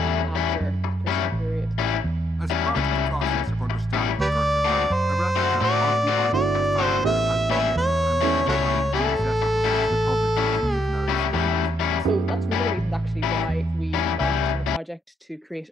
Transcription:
Already playing: fingered electric bass E2, overdriven electric guitar A2 G3 C#4 E4, harmonica A4
0.35 overdriven electric guitar A2 G3 C#4 E4
0.60 fingered electric bass F#2
0.84 muted overdriven electric guitar stroke
1.07 overdriven electric guitar A2 G3 C#4 E4
1.32 fingered electric bass A1
1.78 overdriven electric guitar A2 G3 C#4 E4
2.04 fingered electric bass E2
2.50 overdriven electric guitar A2 G3 C#4 E4
2.75 fingered electric bass C#2, overdriven electric guitar A2 G3 C#4 E4
3.21 overdriven electric guitar A2 G3 C#4 E4
3.47 fingered electric bass A1
3.70 muted overdriven electric guitar stroke
3.93 overdriven electric guitar A2 G3 C#4 E4
4.19 fingered electric bass D2, harmonica G4 B4 D5
4.65 overdriven electric guitar D3 A3 C4 F#4
4.90 fingered electric bass F#2, harmonica C5
5.36 overdriven electric guitar D3 A3 C4 F#4
5.61 fingered electric bass A2, overdriven electric guitar D3 A3 C4 F#4, harmonica D5
6.07 overdriven electric guitar D3 A3 C4 F#4
6.32 fingered electric bass G1, upright piano A3 C4 D4 E4 F#4, harmonica D5
6.55 muted overdriven electric guitar stroke
6.78 overdriven electric guitar D3 A3 C4 F#4
6.84 harmonica C5
7.04 fingered electric bass A1, upright piano A3 B3 C#4 E4 G4, harmonica E5
7.50 overdriven electric guitar A2 G3 C#4 E4, harmonica B4 C#5 E5
7.76 fingered electric bass E2, harmonica C#5
8.21 overdriven electric guitar A2 G3 C#4 E4, upright piano A3 B3 C#4 E4 A4
8.46 fingered electric bass C#2, overdriven electric guitar A2 G3 C#4 E4, harmonica F#4 A4 C#5
8.93 overdriven electric guitar A2 G3 C#4 E4, harmonica A4
9.19 fingered electric bass A1
9.42 muted overdriven electric guitar stroke
9.64 overdriven electric guitar A2 G3 C#4 E4
9.91 fingered electric bass A1
10.37 overdriven electric guitar A2 G3 C#4 E4
10.63 fingered electric bass C#2
10.74 harmonica G4
11.08 overdriven electric guitar A2 G3 C#4 E4
11.33 fingered electric bass E2, overdriven electric guitar A2 G3 C#4 E4
11.80 overdriven electric guitar A2 G3 C#4 E4
12.05 fingered electric bass F#2, upright piano A3 B3 C#4 E4 G4
12.28 muted overdriven electric guitar stroke
12.52 overdriven electric guitar A2 G3 C#4 E4
12.77 fingered electric bass A1
13.23 overdriven electric guitar A2 G3 C#4 E4
13.48 fingered electric bass E2
13.94 overdriven electric guitar A2 G3 C#4 E4
14.19 fingered electric bass C#2, overdriven electric guitar A2 G3 C#4 E4
14.66 overdriven electric guitar A2 G3 C#4 E4

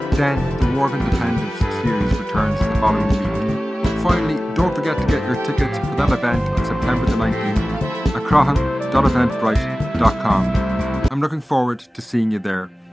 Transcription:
Already playing: string section D3 F3 C4 G4 E5, grand piano D3 C4 E4 F4 G4
0.01 closed hi-hat
0.12 violin section A4 A5, kick, snare, high conga
0.27 closed hi-hat
0.36 slap bass F1, open hi-hat, high conga
0.51 closed hi-hat
0.60 slap bass G1, grand piano G3 F4 A4 B4, string section G3 A4 B4, violin section G4 G5, kick, closed hi-hat, muted conga
0.75 closed hi-hat
0.87 closed hi-hat
1.00 slap bass A1, closed hi-hat
1.12 slap bass F2, flugelhorn G4, kick, snare, high conga
1.26 closed hi-hat
1.37 closed hi-hat, muted conga, low conga
1.51 snare, closed hi-hat
1.60 slap bass G2, grand piano G3 F4 A4 B4, flugelhorn A4, kick, closed hi-hat, muted conga
1.74 closed hi-hat
1.84 grand piano G3 F4 A4 B4, violin section G4 G5, flugelhorn B4, closed hi-hat, muted conga, low conga
2.00 slap bass B1, closed hi-hat
2.11 kick, snare, high conga
2.27 closed hi-hat
2.34 slap bass G1, flugelhorn C#5, open hi-hat, high conga
2.51 closed hi-hat
2.59 slap bass A1, grand piano A3 E4 G4 C#5, string section A3 C#4 G4, violin section A4 A5, kick, closed hi-hat, muted conga
2.75 kick, closed hi-hat
2.86 slap bass A1, closed hi-hat
3.00 closed hi-hat
3.09 kick, snare, high conga
3.24 slap bass A1, closed hi-hat
3.34 slap bass A2, closed hi-hat, muted conga
3.49 snare, closed hi-hat, low conga
3.83 slap bass A1, grand piano A3 E4 G4 C#5, violin section E4 E5, flugelhorn C#5, kick, snare, crash
4.08 slap bass A1, grand piano A3 E4 G4 C#5, violin section E4 E5, flugelhorn A4, kick, snare, crash
4.34 flugelhorn A4
4.58 slap bass A1, grand piano A3 C4 E4 G4, string section A3 C4 G4, violin section C4 C5, flugelhorn B4, kick, closed hi-hat, muted conga
4.84 violin section D4 D5, closed hi-hat
4.98 slap bass C2, closed hi-hat
5.06 slap bass G2, grand piano A3 E4 G4 C5, violin section E4 E5, flugelhorn A4, kick, snare, high conga
5.23 violin section G4 G5, closed hi-hat
5.33 violin section G4 G5, closed hi-hat, muted conga
5.48 closed hi-hat
5.56 slap bass A2, flugelhorn G4, kick, closed hi-hat
5.71 violin section F4 F5
5.83 closed hi-hat, muted conga, low conga
5.96 slap bass C2, violin section E4 E5, closed hi-hat
6.06 flugelhorn D5, kick, snare, high conga
6.30 slap bass G1, flugelhorn C5, open hi-hat, high conga
6.46 closed hi-hat
6.56 slap bass A1, grand piano A3 E4 G4 C5, string section A4, kick, closed hi-hat, muted conga
6.82 slap bass A1, violin section D4 D5, closed hi-hat
6.96 violin section C4 C5, closed hi-hat
7.06 grand piano A3 E4 G4 C5, kick, snare, high conga
7.21 slap bass A1
7.32 slap bass A2, violin section G4 G5, closed hi-hat, muted conga
7.46 snare, closed hi-hat
7.55 slap bass A1, violin section E4 E5, kick, closed hi-hat, muted conga
7.69 violin section F4 F5, closed hi-hat
7.81 violin section E4 E5, flugelhorn C5, closed hi-hat, muted conga, low conga
7.95 closed hi-hat
8.06 flugelhorn A4, kick, snare, high conga
8.20 closed hi-hat
8.30 slap bass B1, flugelhorn A4, open hi-hat, high conga
8.45 closed hi-hat
8.54 slap bass C2, grand piano C3 A3 E4 C5, string section C3 G3 E4, flugelhorn C5, kick, closed hi-hat, muted conga
8.80 flugelhorn D5, closed hi-hat
8.95 slap bass D2, closed hi-hat
9.04 slap bass E2, grand piano C3 A3 E4 C5, flugelhorn C5, kick, snare, high conga
9.20 closed hi-hat
9.30 flugelhorn D5, closed hi-hat, muted conga
9.45 snare, closed hi-hat
9.53 slap bass C3, flugelhorn E5, kick, closed hi-hat, muted conga
9.70 closed hi-hat
9.80 closed hi-hat, muted conga, low conga
9.94 slap bass E2, closed hi-hat
10.05 kick, snare, high conga
10.30 slap bass B1, open hi-hat, high conga
10.44 closed hi-hat
10.54 slap bass C2, grand piano C3 A3 E4 C5, kick, closed hi-hat, muted conga
10.69 closed hi-hat
10.79 slap bass C2, closed hi-hat
10.94 closed hi-hat
11.03 grand piano C3 A3 E4 B4, kick, high conga

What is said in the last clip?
Then the War of Independence series returns the following week. Finally, don't forget to get your tickets for that event on September the 19th at croghan.eventbrite.com. I'm looking forward to seeing you there.